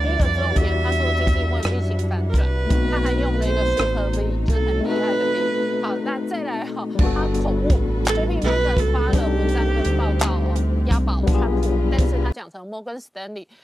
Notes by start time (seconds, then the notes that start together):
Already playing: D2 E3 G3 D4 E4 F#4 B4 D5 F#5
0.20 F2 D5, kick, closed hi-hat
0.51 D4 G4
0.56 E2 E4 F#4 E5, kick, closed hi-hat
0.63 D5
0.92 closed hi-hat
1.27 kick, closed hi-hat
1.63 F#2, cross-stick, closed hi-hat
1.99 closed hi-hat
2.30 A#4
2.34 C2 B4, kick, closed hi-hat
2.66 B2 A3 C4 D#4
2.70 B1 D#4, kick, closed hi-hat
2.75 B3 F#4
3.06 closed hi-hat
3.42 C5, closed hi-hat
3.77 A1, cross-stick, closed hi-hat
4.13 closed hi-hat
4.48 C2 A4, kick, closed hi-hat
4.81 A3 C4
4.86 D#4 F#4 B4
4.92 A4
6.95 G3 A#3 F#4 B4, kick, crash
6.99 G1 D4 A4
7.03 B3 F#4 A4
7.34 closed hi-hat
7.70 A1, kick, closed hi-hat
8.05 A4, clap, closed hi-hat
8.42 B1 B4, closed hi-hat
8.77 C#2 A4, kick, closed hi-hat
9.09 G3 C4, closed hi-hat
9.13 C2 C3 A3 D4 G4, kick
9.17 D#4 A4
9.49 closed hi-hat
9.85 D2, closed hi-hat
10.20 clap, closed hi-hat
10.56 closed hi-hat
10.91 C2, kick, closed hi-hat
11.23 G3 B3
11.27 B1 G3 D4 F4 B4, kick, closed hi-hat
11.32 F4 G#4
11.63 closed hi-hat
11.99 C2, kick, closed hi-hat